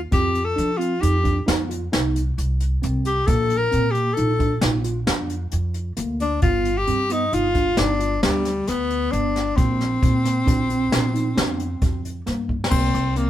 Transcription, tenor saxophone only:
0, 0, Header, 1, 2, 480
1, 0, Start_track
1, 0, Tempo, 449775
1, 127, Time_signature, 7, 2, 24, 8
1, 14187, End_track
2, 0, Start_track
2, 0, Title_t, "Tenor saxophone"
2, 0, Program_c, 0, 66
2, 136, Note_on_c, 0, 67, 83
2, 477, Note_on_c, 0, 69, 93
2, 493, Note_off_c, 0, 67, 0
2, 824, Note_on_c, 0, 65, 80
2, 840, Note_off_c, 0, 69, 0
2, 1079, Note_on_c, 0, 67, 80
2, 1095, Note_off_c, 0, 65, 0
2, 1567, Note_off_c, 0, 67, 0
2, 3266, Note_on_c, 0, 67, 86
2, 3486, Note_on_c, 0, 69, 100
2, 3502, Note_off_c, 0, 67, 0
2, 3811, Note_on_c, 0, 70, 92
2, 3827, Note_off_c, 0, 69, 0
2, 4172, Note_on_c, 0, 67, 81
2, 4188, Note_off_c, 0, 70, 0
2, 4413, Note_on_c, 0, 69, 85
2, 4429, Note_off_c, 0, 67, 0
2, 4917, Note_off_c, 0, 69, 0
2, 6628, Note_on_c, 0, 62, 94
2, 6848, Note_off_c, 0, 62, 0
2, 6855, Note_on_c, 0, 65, 98
2, 7229, Note_on_c, 0, 67, 105
2, 7245, Note_off_c, 0, 65, 0
2, 7600, Note_on_c, 0, 63, 91
2, 7616, Note_off_c, 0, 67, 0
2, 7828, Note_on_c, 0, 65, 106
2, 7844, Note_off_c, 0, 63, 0
2, 8301, Note_on_c, 0, 62, 101
2, 8317, Note_off_c, 0, 65, 0
2, 8779, Note_off_c, 0, 62, 0
2, 8785, Note_on_c, 0, 55, 92
2, 9269, Note_on_c, 0, 59, 90
2, 9285, Note_off_c, 0, 55, 0
2, 9730, Note_on_c, 0, 62, 95
2, 9746, Note_off_c, 0, 59, 0
2, 10207, Note_on_c, 0, 60, 97
2, 10223, Note_off_c, 0, 62, 0
2, 13086, Note_off_c, 0, 60, 0
2, 13557, Note_on_c, 0, 60, 83
2, 14058, Note_on_c, 0, 58, 77
2, 14074, Note_off_c, 0, 60, 0
2, 14187, Note_off_c, 0, 58, 0
2, 14187, End_track
0, 0, End_of_file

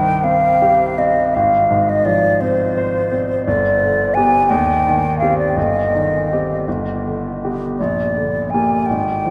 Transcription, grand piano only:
0, 0, Header, 1, 2, 480
1, 0, Start_track
1, 0, Key_signature, -3, "minor"
1, 0, Tempo, 728155
1, 880, Time_signature, 6, 3, 24, 8
1, 1353, Tempo, 697674
1, 3273, Tempo, 735294
1, 5193, Tempo, 715990
1, 6210, End_track
2, 0, Start_track
2, 0, Title_t, "Grand piano"
2, 0, Program_c, 0, 0
2, 0, Control_c, 0, 64, 127
2, 0, Note_on_c, 0, 36, 51
2, 0, Note_on_c, 0, 43, 40
2, 0, Note_on_c, 0, 51, 37
2, 157, Note_on_c, 0, 60, 39
2, 298, Note_off_c, 0, 51, 0
2, 409, Note_on_c, 0, 67, 43
2, 546, Note_off_c, 0, 60, 0
2, 646, Note_on_c, 0, 60, 41
2, 790, Note_off_c, 0, 67, 0
2, 858, Note_off_c, 0, 36, 0
2, 883, Note_off_c, 0, 60, 0
2, 890, Control_c, 0, 64, 0
2, 892, Note_off_c, 0, 43, 0
2, 897, Note_on_c, 0, 32, 47
2, 996, Control_c, 0, 64, 127
2, 1125, Note_on_c, 0, 44, 41
2, 1358, Note_on_c, 0, 53, 40
2, 1503, Note_off_c, 0, 44, 0
2, 1600, Note_on_c, 0, 60, 43
2, 1746, Note_off_c, 0, 53, 0
2, 1849, Note_on_c, 0, 72, 42
2, 1986, Note_off_c, 0, 60, 0
2, 2086, Note_on_c, 0, 60, 44
2, 2228, Note_off_c, 0, 72, 0
2, 2300, Note_off_c, 0, 32, 0
2, 2321, Note_off_c, 0, 60, 0
2, 2331, Control_c, 0, 64, 0
2, 2332, Note_on_c, 0, 31, 54
2, 2434, Control_c, 0, 64, 127
2, 2573, Note_on_c, 0, 50, 45
2, 2807, Note_on_c, 0, 59, 41
2, 2812, Note_on_c, 0, 67, 43
2, 2946, Note_off_c, 0, 50, 0
2, 3016, Note_off_c, 0, 59, 0
2, 3018, Note_off_c, 0, 31, 0
2, 3018, Note_off_c, 0, 67, 0
2, 3040, Note_on_c, 0, 39, 54
2, 3044, Control_c, 0, 64, 0
2, 3162, Control_c, 0, 64, 127
2, 3290, Note_on_c, 0, 51, 40
2, 3521, Note_on_c, 0, 67, 41
2, 3522, Note_on_c, 0, 60, 36
2, 3655, Note_off_c, 0, 51, 0
2, 3725, Note_off_c, 0, 39, 0
2, 3728, Note_off_c, 0, 60, 0
2, 3728, Note_off_c, 0, 67, 0
2, 3746, Note_on_c, 0, 31, 50
2, 3755, Control_c, 0, 64, 0
2, 3877, Control_c, 0, 64, 127
2, 3994, Note_on_c, 0, 51, 38
2, 4241, Note_on_c, 0, 60, 34
2, 4244, Note_on_c, 0, 67, 36
2, 4372, Note_off_c, 0, 51, 0
2, 4444, Note_off_c, 0, 31, 0
2, 4449, Note_off_c, 0, 60, 0
2, 4451, Note_off_c, 0, 67, 0
2, 4474, Note_on_c, 0, 31, 43
2, 4475, Control_c, 0, 64, 0
2, 4574, Control_c, 0, 64, 127
2, 4727, Note_on_c, 0, 50, 32
2, 4973, Note_on_c, 0, 59, 29
2, 4973, Note_on_c, 0, 67, 32
2, 5107, Note_off_c, 0, 50, 0
2, 5176, Note_off_c, 0, 31, 0
2, 5179, Note_off_c, 0, 59, 0
2, 5179, Note_off_c, 0, 67, 0
2, 5203, Control_c, 0, 64, 0
2, 5207, Note_on_c, 0, 34, 42
2, 5318, Control_c, 0, 64, 127
2, 5450, Note_on_c, 0, 50, 33
2, 5700, Note_on_c, 0, 58, 31
2, 5701, Note_on_c, 0, 67, 31
2, 5829, Note_off_c, 0, 50, 0
2, 5903, Note_off_c, 0, 34, 0
2, 5906, Note_off_c, 0, 58, 0
2, 5906, Note_off_c, 0, 67, 0
2, 5930, Control_c, 0, 64, 0
2, 5940, Note_on_c, 0, 32, 41
2, 6044, Control_c, 0, 64, 127
2, 6178, Note_on_c, 0, 53, 33
2, 6210, Note_off_c, 0, 32, 0
2, 6210, Note_off_c, 0, 53, 0
2, 6210, End_track
0, 0, End_of_file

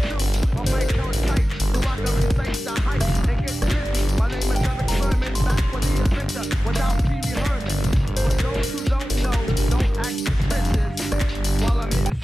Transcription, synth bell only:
0, 0, Header, 1, 2, 480
1, 0, Start_track
1, 0, Key_signature, -2, "minor"
1, 0, Tempo, 468750
1, 439, Time_signature, 4, 2, 24, 8
1, 12389, End_track
2, 0, Start_track
2, 0, Title_t, "Synth bell"
2, 0, Program_c, 0, 98
2, 680, Note_on_c, 0, 72, 91
2, 774, Note_off_c, 0, 72, 0
2, 827, Note_on_c, 0, 72, 82
2, 886, Note_off_c, 0, 72, 0
2, 920, Note_on_c, 0, 70, 91
2, 1070, Note_off_c, 0, 70, 0
2, 2027, Note_on_c, 0, 70, 94
2, 2688, Note_off_c, 0, 70, 0
2, 3080, Note_on_c, 0, 77, 96
2, 3560, Note_off_c, 0, 77, 0
2, 3708, Note_on_c, 0, 74, 87
2, 3767, Note_off_c, 0, 74, 0
2, 4666, Note_on_c, 0, 79, 96
2, 4726, Note_off_c, 0, 79, 0
2, 5001, Note_on_c, 0, 82, 95
2, 5151, Note_off_c, 0, 82, 0
2, 5478, Note_on_c, 0, 84, 94
2, 6162, Note_off_c, 0, 84, 0
2, 6920, Note_on_c, 0, 77, 97
2, 7400, Note_off_c, 0, 77, 0
2, 7547, Note_on_c, 0, 74, 89
2, 7606, Note_off_c, 0, 74, 0
2, 8360, Note_on_c, 0, 72, 90
2, 8454, Note_off_c, 0, 72, 0
2, 8507, Note_on_c, 0, 72, 81
2, 8566, Note_off_c, 0, 72, 0
2, 8599, Note_on_c, 0, 70, 97
2, 8750, Note_off_c, 0, 70, 0
2, 9705, Note_on_c, 0, 70, 93
2, 10367, Note_off_c, 0, 70, 0
2, 10760, Note_on_c, 0, 77, 94
2, 11240, Note_off_c, 0, 77, 0
2, 11387, Note_on_c, 0, 74, 93
2, 11447, Note_off_c, 0, 74, 0
2, 11479, Note_on_c, 0, 74, 75
2, 11573, Note_off_c, 0, 74, 0
2, 12348, Note_on_c, 0, 79, 98
2, 12389, Note_off_c, 0, 79, 0
2, 12389, End_track
0, 0, End_of_file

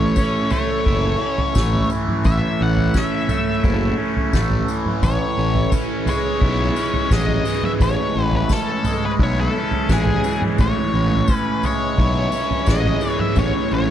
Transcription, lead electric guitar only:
0, 0, Header, 1, 2, 480
1, 0, Start_track
1, 0, Tempo, 694444
1, 1558, Time_signature, 4, 2, 24, 8
1, 9610, End_track
2, 0, Start_track
2, 0, Title_t, "Lead electric guitar"
2, 0, Program_c, 0, 29
2, 0, Note_on_c, 0, 73, 83
2, 351, Note_off_c, 0, 73, 0
2, 359, Note_on_c, 0, 73, 74
2, 1291, Note_off_c, 0, 73, 0
2, 1562, Note_on_c, 0, 76, 88
2, 1807, Note_off_c, 0, 76, 0
2, 1812, Note_on_c, 0, 78, 82
2, 2052, Note_off_c, 0, 78, 0
2, 2056, Note_on_c, 0, 76, 74
2, 2499, Note_off_c, 0, 76, 0
2, 3481, Note_on_c, 0, 73, 101
2, 3932, Note_off_c, 0, 73, 0
2, 4211, Note_on_c, 0, 73, 84
2, 4926, Note_off_c, 0, 73, 0
2, 4929, Note_on_c, 0, 75, 87
2, 5285, Note_off_c, 0, 75, 0
2, 5288, Note_on_c, 0, 76, 78
2, 5323, Note_off_c, 0, 76, 0
2, 5406, Note_on_c, 0, 73, 93
2, 5697, Note_off_c, 0, 73, 0
2, 5697, Note_on_c, 0, 71, 93
2, 5773, Note_off_c, 0, 71, 0
2, 5776, Note_on_c, 0, 71, 74
2, 5893, Note_off_c, 0, 71, 0
2, 5893, Note_on_c, 0, 69, 79
2, 6246, Note_off_c, 0, 69, 0
2, 6256, Note_on_c, 0, 71, 78
2, 6291, Note_off_c, 0, 71, 0
2, 6380, Note_on_c, 0, 73, 80
2, 6493, Note_off_c, 0, 73, 0
2, 6498, Note_on_c, 0, 69, 89
2, 6859, Note_off_c, 0, 69, 0
2, 6863, Note_on_c, 0, 68, 74
2, 7187, Note_off_c, 0, 68, 0
2, 7334, Note_on_c, 0, 73, 94
2, 7846, Note_off_c, 0, 73, 0
2, 7846, Note_on_c, 0, 71, 94
2, 8052, Note_off_c, 0, 71, 0
2, 8060, Note_on_c, 0, 73, 80
2, 8766, Note_off_c, 0, 73, 0
2, 8769, Note_on_c, 0, 75, 76
2, 9124, Note_off_c, 0, 75, 0
2, 9126, Note_on_c, 0, 76, 79
2, 9235, Note_off_c, 0, 76, 0
2, 9256, Note_on_c, 0, 73, 90
2, 9473, Note_off_c, 0, 73, 0
2, 9497, Note_on_c, 0, 73, 79
2, 9610, Note_off_c, 0, 73, 0
2, 9610, End_track
0, 0, End_of_file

